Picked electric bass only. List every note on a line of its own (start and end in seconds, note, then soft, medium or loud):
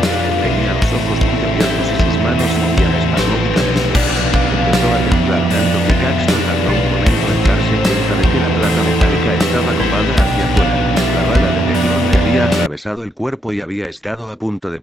0.00 0.40 F2 loud
0.44 0.80 B1 medium
0.82 1.95 A1 loud
1.99 2.36 E2 medium
2.39 3.13 E2 medium
3.17 3.52 A1 medium
3.56 3.91 B1 medium
3.95 5.08 B1 loud
5.12 5.48 F2 medium
5.51 6.64 F2 loud
6.68 7.04 B1 loud
7.07 8.20 A1 loud
8.24 8.60 E2 loud
8.63 9.76 E2 loud
9.80 10.16 A1 medium
10.18 11.31 B1 loud
11.36 11.72 F2 loud
11.74 12.66 F2 loud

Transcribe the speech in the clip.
Tenía los ojos muy abiertos y sus manos se movían espasmódicamente. Empezó a temblar tanto que Caxton tardó un momento en darse cuenta de que la placa metálica estaba combada hacia afuera. La bala de teflón le había atravesado el cuerpo y había estado a punto de